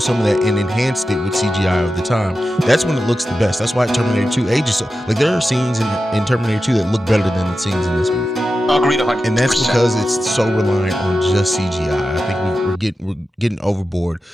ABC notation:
X:1
M:4/4
L:1/8
Q:"Swing" 1/4=94
K:A
V:1 name="Steel-string acoustic guitar"
[F,,C,F,A,CF] [F,A,CF] [F,A,CF] [F,A,CF] [F,,C,F,A,CF] [F,A,CF] [F,A,CF] [F,A,CF] | [E,,B,,E,G,B,G] [E,G,B,G] [E,G,B,G] [E,G,B,G] [E,,B,,E,G,B,G] [E,G,B,G] [E,G,B,G] [E,G,B,G] | [A,,E,A,CA] [A,CA] [A,,E,A,CA] [A,CA] [E,A,CA] [A,CA] [A,,E,A,CA] [A,CA] | [B,,F,B,^DF] [B,DF] [B,,F,B,DF] [B,DF] [F,B,DF] [B,DF] [B,,F,B,DF] [B,DF] |
[F,,C,F,A,CF] [F,A,CF] [F,,C,F,A,CF] [F,A,CF] [F,A,CF] [F,A,CF] [F,,C,F,A,CF] [F,A,CF] |]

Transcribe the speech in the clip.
some of that and enhanced it with CGI of the time. That's when it looks the best. That's why Terminator 2 ages so like there are scenes in in Terminator 2 that look better than the scenes in this movie agreed 100 and that's because it's so reliant on just CGI. I think we, we're getting we're getting overboard.